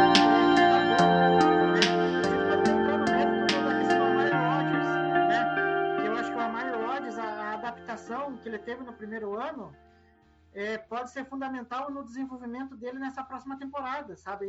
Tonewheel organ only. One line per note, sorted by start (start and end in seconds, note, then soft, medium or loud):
0.00 0.95 D4 medium
0.00 7.61 F4 medium
0.00 4.28 G5 medium
0.99 4.29 A4 medium
4.31 7.62 F5 soft
4.31 10.94 G5 soft
7.65 10.95 F4 soft
7.65 10.95 A4 soft